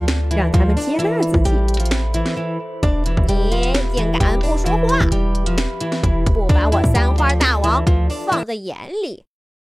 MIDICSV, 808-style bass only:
0, 0, Header, 1, 2, 480
1, 0, Start_track
1, 0, Tempo, 458015
1, 1045, Time_signature, 4, 2, 24, 8
1, 8837, End_track
2, 0, Start_track
2, 0, Title_t, "808-style bass"
2, 0, Program_c, 0, 38
2, 0, Note_on_c, 0, 38, 113
2, 526, Note_off_c, 0, 38, 0
2, 564, Note_on_c, 0, 38, 111
2, 795, Note_off_c, 0, 38, 0
2, 1405, Note_on_c, 0, 33, 106
2, 1520, Note_off_c, 0, 33, 0
2, 1525, Note_on_c, 0, 33, 111
2, 2332, Note_off_c, 0, 33, 0
2, 2965, Note_on_c, 0, 28, 113
2, 3310, Note_off_c, 0, 28, 0
2, 3324, Note_on_c, 0, 28, 105
2, 3437, Note_off_c, 0, 28, 0
2, 3444, Note_on_c, 0, 28, 112
2, 4366, Note_off_c, 0, 28, 0
2, 4404, Note_on_c, 0, 28, 107
2, 5211, Note_off_c, 0, 28, 0
2, 5245, Note_on_c, 0, 28, 102
2, 5360, Note_off_c, 0, 28, 0
2, 5365, Note_on_c, 0, 28, 109
2, 5941, Note_off_c, 0, 28, 0
2, 6324, Note_on_c, 0, 28, 109
2, 6555, Note_off_c, 0, 28, 0
2, 6566, Note_on_c, 0, 28, 106
2, 6796, Note_off_c, 0, 28, 0
2, 6806, Note_on_c, 0, 38, 112
2, 7045, Note_on_c, 0, 41, 102
2, 7061, Note_off_c, 0, 38, 0
2, 7159, Note_off_c, 0, 41, 0
2, 7165, Note_on_c, 0, 45, 108
2, 7280, Note_off_c, 0, 45, 0
2, 7286, Note_on_c, 0, 38, 112
2, 8207, Note_off_c, 0, 38, 0
2, 8245, Note_on_c, 0, 38, 109
2, 8475, Note_off_c, 0, 38, 0
2, 8837, End_track
0, 0, End_of_file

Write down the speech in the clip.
让他们接纳自己。你竟敢不说话，不把我三花大王放在眼里，